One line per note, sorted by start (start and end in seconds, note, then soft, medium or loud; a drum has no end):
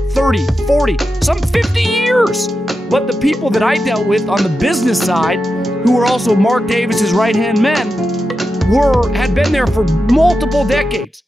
0.00 0.29 F#1 loud
0.00 0.12 G#4 medium
0.16 0.56 A4 loud
0.16 closed hi-hat medium
0.27 0.47 F#2 loud
0.37 open hi-hat medium
0.48 1.19 F#1 loud
0.48 kick loud
0.58 0.98 G#4 loud
0.58 closed hi-hat medium
0.80 closed hi-hat medium
1.00 1.17 F#4 medium
1.00 snare loud
1.00 clap medium
1.00 closed hi-hat soft
1.08 closed hi-hat medium
1.15 closed hi-hat medium
1.22 1.42 F#1 loud
1.22 1.61 F4 medium
1.22 kick medium
1.22 closed hi-hat soft
1.27 closed hi-hat medium
1.33 closed hi-hat medium
1.38 closed hi-hat medium
1.43 1.54 F#1 loud
1.43 kick medium
1.43 closed hi-hat medium
1.54 1.64 F#2 loud
1.54 kick loud
1.54 cross-stick loud
1.64 1.84 F#2 loud
1.64 1.81 F#4 medium
1.64 kick medium
1.64 snare medium
1.64 clap medium
1.64 closed hi-hat medium
1.71 closed hi-hat medium
1.78 closed hi-hat medium
1.83 8.57 C#3 medium
1.83 2.10 F#3 medium
1.83 11.05 F#3 medium
1.83 2.11 A3 medium
1.83 8.57 A3 medium
1.83 11.05 C#4 medium
1.83 2.11 C#4 medium
1.83 2.12 F#4 medium
1.83 2.25 A4 loud
1.83 closed hi-hat medium
1.88 2.13 A4 loud
2.06 closed hi-hat medium
2.15 2.76 F#3 medium
2.15 2.77 A3 medium
2.15 2.77 C#4 medium
2.15 2.78 F#4 medium
2.19 2.79 C#5 medium
2.27 2.67 G#4 medium
2.27 closed hi-hat loud
2.49 closed hi-hat medium
2.69 2.86 F#4 medium
2.69 snare loud
2.69 clap medium
2.69 closed hi-hat medium
2.88 3.42 F#3 medium
2.88 3.42 A3 medium
2.88 3.43 C#4 medium
2.88 3.43 F#4 medium
2.88 3.50 G#4 medium
2.88 closed hi-hat medium
2.93 3.44 C#5 medium
3.12 closed hi-hat medium
3.33 cross-stick medium
3.33 closed hi-hat medium
3.52 4.22 F#3 loud
3.52 4.23 A3 medium
3.52 4.23 C#4 medium
3.52 4.24 F#4 medium
3.52 3.94 A4 loud
3.52 closed hi-hat medium
3.56 4.25 A4 loud
3.75 open hi-hat medium
3.96 4.36 G#4 medium
3.96 closed hi-hat loud
4.18 closed hi-hat medium
4.38 4.55 F#4 medium
4.38 snare loud
4.38 clap medium
4.38 closed hi-hat medium
4.57 4.93 F#3 medium
4.57 4.94 A3 medium
4.57 4.95 C#4 medium
4.57 4.99 F4 medium
4.57 closed hi-hat medium
4.62 4.96 A4 medium
4.81 closed hi-hat medium
4.88 closed hi-hat medium
4.95 closed hi-hat medium
5.00 5.18 F#3 medium
5.00 5.19 A3 medium
5.00 5.20 C#4 medium
5.00 5.19 F#4 medium
5.00 5.20 F#4 medium
5.00 snare medium
5.00 clap medium
5.00 closed hi-hat medium
5.05 5.21 A4 medium
5.09 closed hi-hat medium
5.16 closed hi-hat medium
5.20 5.48 F#3 loud
5.20 5.48 A3 medium
5.20 5.49 C#4 medium
5.20 5.50 F#4 medium
5.20 5.63 A4 loud
5.20 closed hi-hat medium
5.25 5.50 A4 loud
5.44 closed hi-hat medium
5.53 6.15 F#3 medium
5.53 6.15 A3 medium
5.53 6.16 C#4 medium
5.53 6.16 F#4 medium
5.58 6.17 C#5 medium
5.65 6.05 G#4 medium
5.65 closed hi-hat medium
5.87 closed hi-hat medium
6.07 6.24 F#4 medium
6.07 snare loud
6.07 clap loud
6.07 closed hi-hat medium
6.26 6.80 F#3 medium
6.26 6.80 A3 medium
6.26 6.81 C#4 medium
6.26 6.81 F#4 medium
6.26 6.88 G#4 medium
6.26 closed hi-hat medium
6.31 6.82 C#5 medium
6.50 closed hi-hat medium
6.71 cross-stick medium
6.71 closed hi-hat medium
6.90 7.60 F#3 loud
6.90 7.61 A3 medium
6.90 7.61 C#4 medium
6.90 7.62 F#4 medium
6.90 7.32 A4 loud
6.90 closed hi-hat medium
6.95 7.63 A4 loud
7.13 open hi-hat medium
7.34 7.74 G#4 medium
7.34 closed hi-hat loud
7.56 closed hi-hat medium
7.76 7.93 F#4 medium
7.76 snare loud
7.76 clap medium
7.76 closed hi-hat soft
7.84 closed hi-hat medium
7.91 closed hi-hat medium
7.96 8.32 F#3 medium
7.96 8.32 A3 medium
7.96 8.33 C#4 medium
7.96 8.38 F4 medium
7.96 closed hi-hat soft
8.00 8.34 A4 medium
8.00 closed hi-hat medium
8.09 closed hi-hat medium
8.14 closed hi-hat medium
8.19 closed hi-hat medium
8.30 cross-stick loud
8.38 8.56 F#3 medium
8.38 8.57 A3 medium
8.38 8.57 C#4 medium
8.38 8.57 F#4 medium
8.38 8.58 F#4 medium
8.38 snare medium
8.38 clap medium
8.38 closed hi-hat medium
8.42 8.59 A4 medium
8.47 closed hi-hat medium
8.54 closed hi-hat medium
8.59 8.92 F#1 loud
8.59 11.05 C#3 medium
8.59 8.86 F#3 loud
8.59 8.87 A3 medium
8.59 11.05 A3 medium
8.59 8.88 C#4 medium
8.59 8.88 F#4 medium
8.59 9.01 A4 loud
8.59 kick loud
8.59 closed hi-hat medium
8.64 8.89 A4 loud
8.83 closed hi-hat medium
8.91 9.37 F#1 loud
8.91 9.52 F#3 medium
8.91 9.53 A3 medium
8.91 9.53 C#4 medium
8.91 9.54 F#4 medium
8.91 kick loud
8.96 9.55 C#5 medium
9.03 9.43 G#4 medium
9.03 closed hi-hat medium
9.25 closed hi-hat medium
9.36 9.53 F#2 loud
9.46 9.62 F#4 medium
9.46 snare loud
9.46 clap medium
9.46 closed hi-hat medium
9.51 9.66 F#1 loud
9.64 10.32 F#1 loud
9.64 10.18 F#3 medium
9.64 10.18 A3 medium
9.64 10.19 C#4 medium
9.64 10.19 F#4 medium
9.64 10.26 G#4 medium
9.64 kick medium
9.64 closed hi-hat medium
9.69 10.20 C#5 medium
9.88 closed hi-hat medium
10.09 cross-stick medium
10.09 closed hi-hat medium
10.30 10.90 F1 loud
10.30 10.70 A4 loud
10.30 closed hi-hat medium
10.51 open hi-hat medium
10.72 11.05 G#4 medium
10.72 closed hi-hat medium
10.94 closed hi-hat medium